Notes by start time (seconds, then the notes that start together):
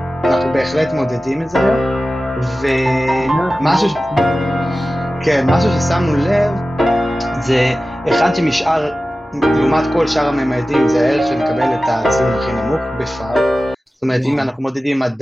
Already playing: F1 F2 C4 F4 A4 F5
0.23 C4 F4 A4 D#5
1.55 C2 C3 C4 G4 A#4 E5
2.86 A5
3.08 G5 A#5
3.29 A5 C6
3.50 A5
3.73 G5 A#5
3.95 E5 G5
4.17 F1 F2 C#4 F4 A#4 F5
5.48 F1 F2 C4 F4 A4 F5
6.78 A#1 A#2 C#4 F4 A#4 E5
6.86 F5
8.10 C#4 F4 A#4 F5
9.42 A#1 A#2 D#4 G4 A#4 G5
10.73 D#4 G4 A#4 G5
11.18 C#5 F5
11.40 D#5 G5
11.61 F5 A5
11.83 G5 A#5
12.04 C2 C3 C4 G4 A#4 E5
13.35 C4 G4 A#4 D5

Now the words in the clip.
אנחנו בהחלט מודדים את זה היום. ומשהו ש... כן, משהו ששמנו לב, זה אחד שמשאר, לעומת כל שאר הממדים, זה הערך שמקבל את הציון הכי נמוך בפאר. זאת אומרת, אם אנחנו מודדים מד...